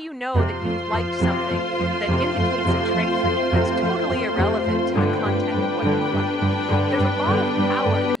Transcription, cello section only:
0.35 0.43 F2 medium
0.64 0.72 F2 soft
0.93 1.01 F2 soft
1.21 1.29 F2 soft
1.51 1.59 F2 soft
1.80 1.88 F2 soft
2.08 2.16 F2 soft
2.37 2.45 F2 soft
2.65 2.73 F2 soft
2.95 3.03 F2 soft
3.23 3.31 F2 soft
3.53 3.61 F2 medium
3.82 3.90 F2 soft
4.10 4.18 F2 soft
4.39 4.47 F2 medium
4.68 4.76 F2 soft
4.97 5.05 G2 medium
5.26 5.34 G2 soft
5.55 5.63 G2 soft
5.84 5.92 G2 soft
6.13 6.21 G2 soft
6.42 6.50 G2 soft
6.70 6.78 G2 medium
7.00 7.08 G2 soft
7.28 7.36 G2 medium
7.57 7.65 G2 soft
7.86 7.94 G2 soft

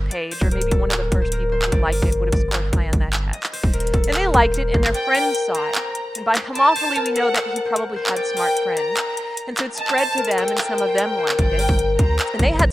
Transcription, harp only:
0.00 0.51 A#4 medium
0.00 0.31 C5 medium
0.00 0.11 D5 loud
0.11 1.72 D5 medium
0.31 1.21 C5 medium
0.52 0.78 A#4 medium
0.72 0.98 A4 medium
0.92 1.32 A#4 medium
1.22 1.51 C5 medium
1.32 1.92 A#4 medium
1.52 3.50 C5 loud
1.72 2.32 D5 loud
1.92 3.73 A#4 medium
2.33 3.39 D5 medium
3.33 5.00 D#5 medium
3.53 4.43 C5 medium
3.73 4.00 A#4 medium
3.94 4.20 A4 medium
4.14 4.54 A#4 medium
4.44 4.74 C5 medium
4.54 5.14 A#4 medium
4.74 5.55 C5 medium
4.94 6.55 D5 loud
5.15 6.95 A#4 medium
5.55 6.75 C5 medium
6.55 8.16 D5 medium
6.76 7.65 C5 medium
6.96 7.22 A#4 medium
7.16 7.42 A4 medium
7.36 7.76 A#4 medium
7.66 7.96 C5 medium
7.77 8.36 A#4 medium
7.96 9.94 C5 loud
8.16 8.77 D5 loud
8.36 10.17 A#4 medium
8.77 9.84 D5 medium
9.78 11.45 D#5 medium
9.97 10.88 C5 medium
10.18 10.44 A#4 medium
10.38 10.64 A4 medium
10.58 10.98 A#4 medium
10.88 11.18 C5 medium
10.98 11.58 A#4 medium
11.19 11.99 C5 medium
11.39 12.71 D5 loud
11.59 12.71 A#4 loud
11.99 12.71 C5 medium

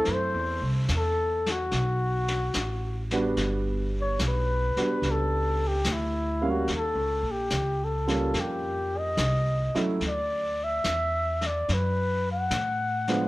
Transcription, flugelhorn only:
0.00 0.15 A4 medium
0.13 0.76 C5 medium
0.97 1.53 A4 medium
1.52 3.14 F#4 medium
4.01 4.22 C#5 medium
4.28 5.12 B4 medium
5.11 5.69 A4 medium
5.67 5.94 G4 medium
5.92 6.51 E4 medium
6.50 6.71 F#4 medium
6.77 7.33 A4 medium
7.31 7.86 G4 medium
7.84 8.41 A4 medium
8.40 9.00 G4 medium
8.98 9.87 D#5 medium
10.07 10.65 D5 medium
10.64 11.48 E5 medium
11.47 11.75 D5 medium
11.73 12.28 B4 medium
12.32 13.28 F#5 medium

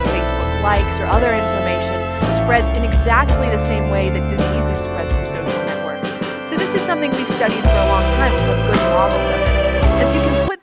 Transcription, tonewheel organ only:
0.00 1.11 E3 medium
0.00 2.18 C4 soft
0.00 1.10 G4 medium
0.00 1.10 B4 medium
1.13 2.20 F3 medium
1.13 2.21 A4 medium
1.13 2.20 E5 soft
2.22 3.29 F3 medium
2.22 4.37 A3 medium
2.22 3.29 C#4 medium
2.22 3.29 G4 medium
3.31 7.61 D3 medium
3.31 6.53 C4 medium
3.31 4.38 F4 medium
4.39 5.46 A3 medium
4.39 5.46 F#4 medium
5.48 7.63 G3 medium
5.48 6.54 G4 medium
6.55 7.63 B3 soft
6.55 7.63 G4 medium
7.64 10.48 E3 medium
7.64 9.80 G3 medium
7.64 9.80 C4 medium
7.64 10.48 G4 medium
9.82 10.48 A3 medium
9.82 10.48 C#4 medium

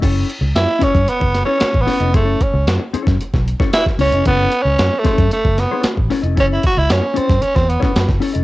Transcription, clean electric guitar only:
0.01 0.26 C#4 medium
0.01 0.27 E4 medium
0.01 0.27 A4 medium
0.01 0.27 C#5 loud
0.41 muted clean electric guitar stroke soft
0.67 muted clean electric guitar stroke soft
0.79 0.98 C#4 medium
0.79 0.94 E4 medium
0.79 0.93 A4 medium
0.79 0.93 C#5 medium
0.94 muted clean electric guitar stroke soft
1.06 muted clean electric guitar stroke soft
1.20 muted clean electric guitar stroke medium
1.46 1.58 C#4 medium
1.46 1.59 E4 medium
1.46 1.59 A4 medium
1.46 1.60 C#5 medium
1.59 muted clean electric guitar stroke soft
1.73 muted clean electric guitar stroke medium
1.86 2.00 C#4 medium
1.86 2.00 E4 medium
1.86 1.99 A4 medium
1.86 1.99 C#5 medium
2.00 2.12 C#4 medium
2.00 2.12 E4 medium
2.00 2.13 A4 medium
2.00 2.14 D#5 medium
2.13 2.24 C4 medium
2.13 2.38 E4 medium
2.13 2.38 A4 medium
2.13 2.39 C#5 loud
2.24 2.38 C#4 medium
2.54 muted clean electric guitar stroke soft
2.79 muted clean electric guitar stroke medium
2.93 3.13 C#4 medium
2.93 3.08 E4 medium
2.93 3.07 A4 medium
2.93 3.07 C#5 loud
3.08 muted clean electric guitar stroke soft
3.21 muted clean electric guitar stroke soft
3.34 muted clean electric guitar stroke soft
3.60 3.72 C#4 medium
3.60 3.72 E4 medium
3.60 3.73 A4 medium
3.60 3.73 C#5 medium
3.73 muted clean electric guitar stroke soft
3.86 muted clean electric guitar stroke medium
3.99 4.12 C#4 medium
3.99 4.13 E4 medium
3.99 4.12 A4 medium
3.99 4.13 C#5 medium
4.14 4.25 C#4 medium
4.14 4.26 E4 medium
4.14 4.26 A4 medium
4.26 4.50 C#4 medium
4.26 4.51 E4 medium
4.26 4.51 A4 loud
4.26 4.51 C#5 medium
4.66 muted clean electric guitar stroke soft
4.93 muted clean electric guitar stroke medium
5.04 5.25 C#4 medium
5.04 5.19 E4 medium
5.04 5.18 A4 medium
5.04 5.18 C#5 loud
5.19 muted clean electric guitar stroke medium
5.33 muted clean electric guitar stroke soft
5.44 muted clean electric guitar stroke soft
5.71 5.84 C#4 medium
5.71 5.84 E4 medium
5.71 5.85 A4 medium
5.71 5.84 C#5 medium
5.85 muted clean electric guitar stroke soft
5.97 muted clean electric guitar stroke soft
6.10 6.24 C#4 medium
6.10 6.23 E4 medium
6.10 6.22 A4 medium
6.10 6.22 C#5 medium
6.22 6.34 C#4 medium
6.22 6.35 E4 medium
6.22 6.35 A4 medium
6.22 6.36 D#5 medium
6.35 6.60 C#4 medium
6.35 6.61 E4 loud
6.35 6.61 A4 medium
6.35 6.61 C#5 medium
6.75 muted clean electric guitar stroke soft
7.02 muted clean electric guitar stroke soft
7.14 7.32 C#4 medium
7.14 7.29 E4 medium
7.14 7.28 A4 medium
7.14 7.27 C#5 medium
7.28 muted clean electric guitar stroke soft
7.41 muted clean electric guitar stroke medium
7.54 muted clean electric guitar stroke soft
7.80 7.93 C#4 medium
7.80 7.93 E4 medium
7.80 7.93 A4 medium
7.80 7.94 C#5 medium
7.94 muted clean electric guitar stroke soft
8.08 muted clean electric guitar stroke medium
8.20 8.34 C#4 medium
8.20 8.33 E4 medium
8.20 8.33 A4 medium
8.20 8.33 C#5 medium
8.33 8.44 C#4 medium
8.33 8.44 E4 medium
8.33 8.44 A4 medium
8.33 8.44 D#5 medium

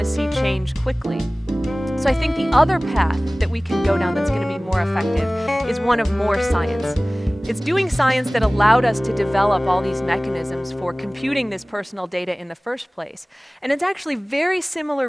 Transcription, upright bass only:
0.00 0.30 D2 medium
0.31 0.74 C2 medium
0.76 1.02 A#1 medium
1.05 muted upright bass stroke soft
1.19 1.62 A1 medium
1.63 2.06 G1 medium
2.08 2.35 A#1 medium
2.37 muted upright bass stroke soft
2.52 2.79 C2 medium
2.80 muted upright bass stroke soft
2.96 3.39 D2 medium
3.40 3.83 E2 medium
3.84 4.27 F2 medium
4.28 4.71 A2 medium
4.72 5.15 G2 medium
5.16 5.59 F2 medium
5.60 5.87 E2 medium
5.90 muted upright bass stroke soft
6.05 6.48 D2 medium
6.50 6.95 E2 medium
6.96 7.42 G2 medium
7.43 7.90 A2 medium
7.92 8.41 B2 medium
8.43 11.65 C2 medium

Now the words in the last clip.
to see change quickly. So I think the other path that we can go down that's going to be more effective is one of more science. It's doing science that allowed us to develop all these mechanisms for computing this personal data in the first place. And it's actually very similar